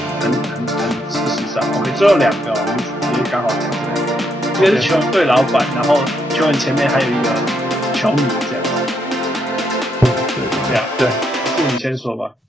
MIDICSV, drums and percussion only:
0, 0, Header, 1, 2, 480
1, 0, Start_track
1, 0, Key_signature, -1, "major"
1, 0, Tempo, 468750
1, 1892, Time_signature, 4, 2, 24, 8
1, 12065, End_track
2, 0, Start_track
2, 0, Title_t, "Drums"
2, 93, Note_on_c, 9, 42, 36
2, 195, Note_off_c, 9, 42, 0
2, 212, Note_on_c, 9, 46, 98
2, 218, Note_on_c, 9, 54, 71
2, 314, Note_off_c, 9, 46, 0
2, 321, Note_off_c, 9, 54, 0
2, 332, Note_on_c, 9, 42, 53
2, 339, Note_on_c, 9, 54, 43
2, 435, Note_off_c, 9, 42, 0
2, 441, Note_off_c, 9, 54, 0
2, 452, Note_on_c, 9, 36, 106
2, 452, Note_on_c, 9, 38, 46
2, 452, Note_on_c, 9, 42, 72
2, 458, Note_on_c, 9, 54, 29
2, 554, Note_off_c, 9, 36, 0
2, 554, Note_off_c, 9, 38, 0
2, 554, Note_off_c, 9, 42, 0
2, 560, Note_off_c, 9, 54, 0
2, 572, Note_on_c, 9, 42, 37
2, 674, Note_off_c, 9, 42, 0
2, 692, Note_on_c, 9, 46, 83
2, 698, Note_on_c, 9, 54, 73
2, 794, Note_off_c, 9, 46, 0
2, 800, Note_off_c, 9, 54, 0
2, 812, Note_on_c, 9, 42, 50
2, 818, Note_on_c, 9, 54, 41
2, 914, Note_off_c, 9, 42, 0
2, 921, Note_off_c, 9, 54, 0
2, 931, Note_on_c, 9, 36, 111
2, 932, Note_on_c, 9, 38, 49
2, 932, Note_on_c, 9, 42, 77
2, 938, Note_on_c, 9, 54, 31
2, 1034, Note_off_c, 9, 36, 0
2, 1035, Note_off_c, 9, 38, 0
2, 1035, Note_off_c, 9, 42, 0
2, 1041, Note_off_c, 9, 54, 0
2, 1172, Note_on_c, 9, 46, 100
2, 1178, Note_on_c, 9, 54, 77
2, 1275, Note_off_c, 9, 46, 0
2, 1281, Note_off_c, 9, 54, 0
2, 1292, Note_on_c, 9, 42, 53
2, 1298, Note_on_c, 9, 54, 44
2, 1394, Note_off_c, 9, 42, 0
2, 1401, Note_off_c, 9, 54, 0
2, 1411, Note_on_c, 9, 36, 113
2, 1412, Note_on_c, 9, 38, 49
2, 1412, Note_on_c, 9, 42, 80
2, 1418, Note_on_c, 9, 54, 31
2, 1514, Note_off_c, 9, 36, 0
2, 1514, Note_off_c, 9, 38, 0
2, 1514, Note_off_c, 9, 42, 0
2, 1521, Note_off_c, 9, 54, 0
2, 1652, Note_on_c, 9, 46, 85
2, 1658, Note_on_c, 9, 54, 71
2, 1754, Note_off_c, 9, 46, 0
2, 1760, Note_off_c, 9, 54, 0
2, 1772, Note_on_c, 9, 42, 50
2, 1778, Note_on_c, 9, 54, 40
2, 1874, Note_off_c, 9, 42, 0
2, 1880, Note_off_c, 9, 54, 0
2, 1891, Note_on_c, 9, 36, 112
2, 1892, Note_on_c, 9, 38, 52
2, 1892, Note_on_c, 9, 42, 76
2, 1898, Note_on_c, 9, 54, 30
2, 1994, Note_off_c, 9, 36, 0
2, 1994, Note_off_c, 9, 38, 0
2, 1994, Note_off_c, 9, 42, 0
2, 2001, Note_off_c, 9, 54, 0
2, 2012, Note_on_c, 9, 42, 34
2, 2115, Note_off_c, 9, 42, 0
2, 2132, Note_on_c, 9, 46, 104
2, 2139, Note_on_c, 9, 54, 72
2, 2235, Note_off_c, 9, 46, 0
2, 2241, Note_off_c, 9, 54, 0
2, 2252, Note_on_c, 9, 42, 51
2, 2258, Note_on_c, 9, 54, 43
2, 2354, Note_off_c, 9, 42, 0
2, 2361, Note_off_c, 9, 54, 0
2, 2371, Note_on_c, 9, 36, 110
2, 2372, Note_on_c, 9, 38, 50
2, 2372, Note_on_c, 9, 42, 72
2, 2378, Note_on_c, 9, 54, 30
2, 2474, Note_off_c, 9, 36, 0
2, 2475, Note_off_c, 9, 38, 0
2, 2475, Note_off_c, 9, 42, 0
2, 2481, Note_off_c, 9, 54, 0
2, 2492, Note_on_c, 9, 42, 37
2, 2595, Note_off_c, 9, 42, 0
2, 2612, Note_on_c, 9, 46, 91
2, 2618, Note_on_c, 9, 54, 72
2, 2714, Note_off_c, 9, 46, 0
2, 2720, Note_off_c, 9, 54, 0
2, 2732, Note_on_c, 9, 42, 50
2, 2739, Note_on_c, 9, 54, 41
2, 2835, Note_off_c, 9, 42, 0
2, 2841, Note_off_c, 9, 54, 0
2, 2851, Note_on_c, 9, 36, 117
2, 2852, Note_on_c, 9, 38, 53
2, 2852, Note_on_c, 9, 42, 75
2, 2858, Note_on_c, 9, 54, 29
2, 2954, Note_off_c, 9, 36, 0
2, 2955, Note_off_c, 9, 38, 0
2, 2955, Note_off_c, 9, 42, 0
2, 2961, Note_off_c, 9, 54, 0
2, 3092, Note_on_c, 9, 46, 109
2, 3098, Note_on_c, 9, 54, 74
2, 3194, Note_off_c, 9, 46, 0
2, 3200, Note_off_c, 9, 54, 0
2, 3212, Note_on_c, 9, 42, 52
2, 3218, Note_on_c, 9, 54, 43
2, 3314, Note_off_c, 9, 42, 0
2, 3320, Note_off_c, 9, 54, 0
2, 3331, Note_on_c, 9, 36, 109
2, 3332, Note_on_c, 9, 38, 56
2, 3332, Note_on_c, 9, 42, 78
2, 3338, Note_on_c, 9, 54, 31
2, 3434, Note_off_c, 9, 36, 0
2, 3434, Note_off_c, 9, 38, 0
2, 3434, Note_off_c, 9, 42, 0
2, 3440, Note_off_c, 9, 54, 0
2, 3572, Note_on_c, 9, 46, 94
2, 3578, Note_on_c, 9, 54, 72
2, 3674, Note_off_c, 9, 46, 0
2, 3680, Note_off_c, 9, 54, 0
2, 3692, Note_on_c, 9, 42, 49
2, 3698, Note_on_c, 9, 54, 41
2, 3794, Note_off_c, 9, 42, 0
2, 3800, Note_off_c, 9, 54, 0
2, 3811, Note_on_c, 9, 36, 124
2, 3812, Note_on_c, 9, 38, 60
2, 3812, Note_on_c, 9, 42, 74
2, 3818, Note_on_c, 9, 54, 31
2, 3914, Note_off_c, 9, 36, 0
2, 3914, Note_off_c, 9, 38, 0
2, 3914, Note_off_c, 9, 42, 0
2, 3920, Note_off_c, 9, 54, 0
2, 3932, Note_on_c, 9, 42, 36
2, 4034, Note_off_c, 9, 42, 0
2, 4051, Note_on_c, 9, 46, 104
2, 4058, Note_on_c, 9, 54, 71
2, 4154, Note_off_c, 9, 46, 0
2, 4160, Note_off_c, 9, 54, 0
2, 4172, Note_on_c, 9, 42, 50
2, 4178, Note_on_c, 9, 54, 41
2, 4274, Note_off_c, 9, 42, 0
2, 4280, Note_off_c, 9, 54, 0
2, 4291, Note_on_c, 9, 36, 113
2, 4292, Note_on_c, 9, 38, 59
2, 4292, Note_on_c, 9, 42, 71
2, 4298, Note_on_c, 9, 54, 29
2, 4394, Note_off_c, 9, 36, 0
2, 4394, Note_off_c, 9, 38, 0
2, 4394, Note_off_c, 9, 42, 0
2, 4400, Note_off_c, 9, 54, 0
2, 4412, Note_on_c, 9, 42, 35
2, 4514, Note_off_c, 9, 42, 0
2, 4531, Note_on_c, 9, 46, 93
2, 4538, Note_on_c, 9, 54, 72
2, 4634, Note_off_c, 9, 46, 0
2, 4640, Note_off_c, 9, 54, 0
2, 4652, Note_on_c, 9, 42, 48
2, 4658, Note_on_c, 9, 54, 42
2, 4754, Note_off_c, 9, 42, 0
2, 4760, Note_off_c, 9, 54, 0
2, 4771, Note_on_c, 9, 36, 123
2, 4771, Note_on_c, 9, 38, 61
2, 4771, Note_on_c, 9, 42, 73
2, 4777, Note_on_c, 9, 54, 31
2, 4874, Note_off_c, 9, 36, 0
2, 4874, Note_off_c, 9, 38, 0
2, 4874, Note_off_c, 9, 42, 0
2, 4880, Note_off_c, 9, 54, 0
2, 5011, Note_on_c, 9, 46, 113
2, 5018, Note_on_c, 9, 54, 73
2, 5114, Note_off_c, 9, 46, 0
2, 5120, Note_off_c, 9, 54, 0
2, 5132, Note_on_c, 9, 42, 51
2, 5138, Note_on_c, 9, 54, 42
2, 5234, Note_off_c, 9, 42, 0
2, 5240, Note_off_c, 9, 54, 0
2, 5251, Note_on_c, 9, 36, 119
2, 5252, Note_on_c, 9, 38, 65
2, 5252, Note_on_c, 9, 42, 74
2, 5258, Note_on_c, 9, 54, 31
2, 5354, Note_off_c, 9, 36, 0
2, 5354, Note_off_c, 9, 38, 0
2, 5354, Note_off_c, 9, 42, 0
2, 5360, Note_off_c, 9, 54, 0
2, 5492, Note_on_c, 9, 46, 93
2, 5498, Note_on_c, 9, 54, 74
2, 5594, Note_off_c, 9, 46, 0
2, 5600, Note_off_c, 9, 54, 0
2, 5612, Note_on_c, 9, 42, 47
2, 5618, Note_on_c, 9, 54, 40
2, 5714, Note_off_c, 9, 42, 0
2, 5720, Note_off_c, 9, 54, 0
2, 5731, Note_on_c, 9, 38, 65
2, 5731, Note_on_c, 9, 42, 74
2, 5732, Note_on_c, 9, 36, 120
2, 5738, Note_on_c, 9, 54, 31
2, 5834, Note_off_c, 9, 36, 0
2, 5834, Note_off_c, 9, 38, 0
2, 5834, Note_off_c, 9, 42, 0
2, 5840, Note_off_c, 9, 54, 0
2, 5852, Note_on_c, 9, 42, 34
2, 5954, Note_off_c, 9, 42, 0
2, 5972, Note_on_c, 9, 46, 105
2, 5978, Note_on_c, 9, 54, 72
2, 6074, Note_off_c, 9, 46, 0
2, 6080, Note_off_c, 9, 54, 0
2, 6092, Note_on_c, 9, 42, 51
2, 6098, Note_on_c, 9, 54, 42
2, 6195, Note_off_c, 9, 42, 0
2, 6201, Note_off_c, 9, 54, 0
2, 6212, Note_on_c, 9, 36, 116
2, 6212, Note_on_c, 9, 38, 63
2, 6212, Note_on_c, 9, 42, 72
2, 6219, Note_on_c, 9, 54, 30
2, 6314, Note_off_c, 9, 36, 0
2, 6315, Note_off_c, 9, 38, 0
2, 6315, Note_off_c, 9, 42, 0
2, 6321, Note_off_c, 9, 54, 0
2, 6331, Note_on_c, 9, 42, 34
2, 6434, Note_off_c, 9, 42, 0
2, 6452, Note_on_c, 9, 46, 91
2, 6458, Note_on_c, 9, 54, 72
2, 6554, Note_off_c, 9, 46, 0
2, 6560, Note_off_c, 9, 54, 0
2, 6572, Note_on_c, 9, 42, 49
2, 6578, Note_on_c, 9, 54, 41
2, 6674, Note_off_c, 9, 42, 0
2, 6680, Note_off_c, 9, 54, 0
2, 6692, Note_on_c, 9, 36, 120
2, 6692, Note_on_c, 9, 38, 69
2, 6692, Note_on_c, 9, 42, 74
2, 6698, Note_on_c, 9, 54, 31
2, 6794, Note_off_c, 9, 36, 0
2, 6794, Note_off_c, 9, 38, 0
2, 6794, Note_off_c, 9, 42, 0
2, 6800, Note_off_c, 9, 54, 0
2, 6932, Note_on_c, 9, 46, 102
2, 6939, Note_on_c, 9, 54, 74
2, 7035, Note_off_c, 9, 46, 0
2, 7041, Note_off_c, 9, 54, 0
2, 7052, Note_on_c, 9, 42, 49
2, 7059, Note_on_c, 9, 54, 44
2, 7155, Note_off_c, 9, 42, 0
2, 7161, Note_off_c, 9, 54, 0
2, 7172, Note_on_c, 9, 36, 117
2, 7173, Note_on_c, 9, 38, 72
2, 7173, Note_on_c, 9, 42, 77
2, 7179, Note_on_c, 9, 54, 30
2, 7274, Note_off_c, 9, 36, 0
2, 7275, Note_off_c, 9, 38, 0
2, 7275, Note_off_c, 9, 42, 0
2, 7281, Note_off_c, 9, 54, 0
2, 7413, Note_on_c, 9, 46, 92
2, 7419, Note_on_c, 9, 54, 72
2, 7515, Note_off_c, 9, 46, 0
2, 7521, Note_off_c, 9, 54, 0
2, 7533, Note_on_c, 9, 42, 45
2, 7539, Note_on_c, 9, 54, 41
2, 7635, Note_off_c, 9, 42, 0
2, 7641, Note_off_c, 9, 54, 0
2, 7652, Note_on_c, 9, 36, 112
2, 7653, Note_on_c, 9, 38, 76
2, 7653, Note_on_c, 9, 42, 76
2, 7659, Note_on_c, 9, 54, 33
2, 7754, Note_off_c, 9, 36, 0
2, 7755, Note_off_c, 9, 38, 0
2, 7755, Note_off_c, 9, 42, 0
2, 7761, Note_off_c, 9, 54, 0
2, 7773, Note_on_c, 9, 42, 34
2, 7875, Note_off_c, 9, 42, 0
2, 7892, Note_on_c, 9, 38, 69
2, 7892, Note_on_c, 9, 46, 98
2, 7899, Note_on_c, 9, 54, 74
2, 7995, Note_off_c, 9, 38, 0
2, 7995, Note_off_c, 9, 46, 0
2, 8001, Note_off_c, 9, 54, 0
2, 8013, Note_on_c, 9, 42, 50
2, 8019, Note_on_c, 9, 54, 43
2, 8115, Note_off_c, 9, 42, 0
2, 8122, Note_off_c, 9, 54, 0
2, 8132, Note_on_c, 9, 36, 112
2, 8133, Note_on_c, 9, 38, 74
2, 8133, Note_on_c, 9, 42, 70
2, 8139, Note_on_c, 9, 54, 33
2, 8234, Note_off_c, 9, 36, 0
2, 8236, Note_off_c, 9, 38, 0
2, 8236, Note_off_c, 9, 42, 0
2, 8242, Note_off_c, 9, 54, 0
2, 8253, Note_on_c, 9, 42, 35
2, 8356, Note_off_c, 9, 42, 0
2, 8373, Note_on_c, 9, 38, 72
2, 8373, Note_on_c, 9, 46, 88
2, 8379, Note_on_c, 9, 54, 80
2, 8475, Note_off_c, 9, 38, 0
2, 8475, Note_off_c, 9, 46, 0
2, 8481, Note_off_c, 9, 54, 0
2, 8493, Note_on_c, 9, 42, 48
2, 8499, Note_on_c, 9, 54, 43
2, 8595, Note_off_c, 9, 42, 0
2, 8602, Note_off_c, 9, 54, 0
2, 8612, Note_on_c, 9, 36, 114
2, 8613, Note_on_c, 9, 38, 73
2, 8613, Note_on_c, 9, 42, 74
2, 8619, Note_on_c, 9, 54, 32
2, 8714, Note_off_c, 9, 36, 0
2, 8715, Note_off_c, 9, 38, 0
2, 8715, Note_off_c, 9, 42, 0
2, 8722, Note_off_c, 9, 54, 0
2, 8853, Note_on_c, 9, 38, 79
2, 8853, Note_on_c, 9, 46, 105
2, 8859, Note_on_c, 9, 54, 78
2, 8955, Note_off_c, 9, 38, 0
2, 8955, Note_off_c, 9, 46, 0
2, 8961, Note_off_c, 9, 54, 0
2, 8973, Note_on_c, 9, 42, 51
2, 8979, Note_on_c, 9, 54, 45
2, 9075, Note_off_c, 9, 42, 0
2, 9082, Note_off_c, 9, 54, 0
2, 9092, Note_on_c, 9, 36, 116
2, 9093, Note_on_c, 9, 38, 77
2, 9093, Note_on_c, 9, 42, 73
2, 9099, Note_on_c, 9, 54, 33
2, 9194, Note_off_c, 9, 36, 0
2, 9195, Note_off_c, 9, 38, 0
2, 9195, Note_off_c, 9, 42, 0
2, 9202, Note_off_c, 9, 54, 0
2, 9333, Note_on_c, 9, 38, 82
2, 9333, Note_on_c, 9, 46, 92
2, 9339, Note_on_c, 9, 54, 79
2, 9436, Note_off_c, 9, 38, 0
2, 9436, Note_off_c, 9, 46, 0
2, 9442, Note_off_c, 9, 54, 0
2, 9453, Note_on_c, 9, 42, 50
2, 9459, Note_on_c, 9, 54, 43
2, 9555, Note_off_c, 9, 42, 0
2, 9561, Note_off_c, 9, 54, 0
2, 9572, Note_on_c, 9, 36, 113
2, 9573, Note_on_c, 9, 38, 83
2, 9573, Note_on_c, 9, 42, 78
2, 9579, Note_on_c, 9, 54, 34
2, 9675, Note_off_c, 9, 36, 0
2, 9675, Note_off_c, 9, 38, 0
2, 9675, Note_off_c, 9, 42, 0
2, 9682, Note_off_c, 9, 54, 0
2, 9693, Note_on_c, 9, 42, 36
2, 9795, Note_off_c, 9, 42, 0
2, 9813, Note_on_c, 9, 38, 83
2, 9813, Note_on_c, 9, 46, 103
2, 9819, Note_on_c, 9, 54, 79
2, 9915, Note_off_c, 9, 38, 0
2, 9915, Note_off_c, 9, 46, 0
2, 9921, Note_off_c, 9, 54, 0
2, 9933, Note_on_c, 9, 42, 52
2, 9939, Note_on_c, 9, 54, 47
2, 10035, Note_off_c, 9, 42, 0
2, 10041, Note_off_c, 9, 54, 0
2, 10052, Note_on_c, 9, 36, 110
2, 10053, Note_on_c, 9, 38, 81
2, 10053, Note_on_c, 9, 42, 75
2, 10059, Note_on_c, 9, 54, 34
2, 10155, Note_off_c, 9, 36, 0
2, 10155, Note_off_c, 9, 38, 0
2, 10155, Note_off_c, 9, 42, 0
2, 10162, Note_off_c, 9, 54, 0
2, 10172, Note_on_c, 9, 42, 36
2, 10275, Note_off_c, 9, 42, 0
2, 10292, Note_on_c, 9, 38, 84
2, 10292, Note_on_c, 9, 46, 86
2, 10299, Note_on_c, 9, 54, 82
2, 10395, Note_off_c, 9, 38, 0
2, 10395, Note_off_c, 9, 46, 0
2, 10401, Note_off_c, 9, 54, 0
2, 10412, Note_on_c, 9, 42, 50
2, 10418, Note_on_c, 9, 54, 45
2, 10515, Note_off_c, 9, 42, 0
2, 10521, Note_off_c, 9, 54, 0
2, 10532, Note_on_c, 9, 36, 115
2, 10533, Note_on_c, 9, 38, 83
2, 10533, Note_on_c, 9, 42, 78
2, 10539, Note_on_c, 9, 54, 34
2, 10635, Note_off_c, 9, 36, 0
2, 10635, Note_off_c, 9, 38, 0
2, 10635, Note_off_c, 9, 42, 0
2, 10641, Note_off_c, 9, 54, 0
2, 10773, Note_on_c, 9, 38, 91
2, 10773, Note_on_c, 9, 46, 105
2, 10779, Note_on_c, 9, 54, 81
2, 10875, Note_off_c, 9, 38, 0
2, 10875, Note_off_c, 9, 46, 0
2, 10881, Note_off_c, 9, 54, 0
2, 10893, Note_on_c, 9, 42, 51
2, 10899, Note_on_c, 9, 54, 48
2, 10995, Note_off_c, 9, 42, 0
2, 11001, Note_off_c, 9, 54, 0
2, 11012, Note_on_c, 9, 36, 107
2, 11012, Note_on_c, 9, 38, 88
2, 11012, Note_on_c, 9, 42, 80
2, 11019, Note_on_c, 9, 54, 35
2, 11114, Note_off_c, 9, 36, 0
2, 11115, Note_off_c, 9, 38, 0
2, 11115, Note_off_c, 9, 42, 0
2, 11121, Note_off_c, 9, 54, 0
2, 11252, Note_on_c, 9, 38, 89
2, 11252, Note_on_c, 9, 46, 88
2, 11258, Note_on_c, 9, 54, 80
2, 11354, Note_off_c, 9, 38, 0
2, 11354, Note_off_c, 9, 46, 0
2, 11360, Note_off_c, 9, 54, 0
2, 11372, Note_on_c, 9, 42, 52
2, 11378, Note_on_c, 9, 54, 46
2, 11474, Note_off_c, 9, 42, 0
2, 11480, Note_off_c, 9, 54, 0
2, 11492, Note_on_c, 9, 36, 115
2, 11492, Note_on_c, 9, 38, 89
2, 11492, Note_on_c, 9, 42, 82
2, 11498, Note_on_c, 9, 54, 36
2, 11594, Note_off_c, 9, 36, 0
2, 11594, Note_off_c, 9, 38, 0
2, 11594, Note_off_c, 9, 42, 0
2, 11601, Note_off_c, 9, 54, 0
2, 11612, Note_on_c, 9, 38, 81
2, 11612, Note_on_c, 9, 42, 39
2, 11715, Note_off_c, 9, 38, 0
2, 11715, Note_off_c, 9, 42, 0
2, 11732, Note_on_c, 9, 38, 89
2, 11732, Note_on_c, 9, 46, 101
2, 11738, Note_on_c, 9, 54, 82
2, 11834, Note_off_c, 9, 38, 0
2, 11834, Note_off_c, 9, 46, 0
2, 11841, Note_off_c, 9, 54, 0
2, 11852, Note_on_c, 9, 38, 84
2, 11852, Note_on_c, 9, 42, 56
2, 11859, Note_on_c, 9, 54, 47
2, 11955, Note_off_c, 9, 38, 0
2, 11955, Note_off_c, 9, 42, 0
2, 11961, Note_off_c, 9, 54, 0
2, 11972, Note_on_c, 9, 36, 109
2, 11973, Note_on_c, 9, 38, 92
2, 11973, Note_on_c, 9, 42, 78
2, 11979, Note_on_c, 9, 54, 34
2, 12065, Note_off_c, 9, 36, 0
2, 12065, Note_off_c, 9, 38, 0
2, 12065, Note_off_c, 9, 42, 0
2, 12065, Note_off_c, 9, 54, 0
2, 12065, End_track
0, 0, End_of_file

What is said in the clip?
很很很事实上。OK，最后两个我们直接刚好讲这两个，一个是球员对老板，然后球员前面还有一个球迷这样子。嗯，对对对，yeah, 对。傅，你先说吧。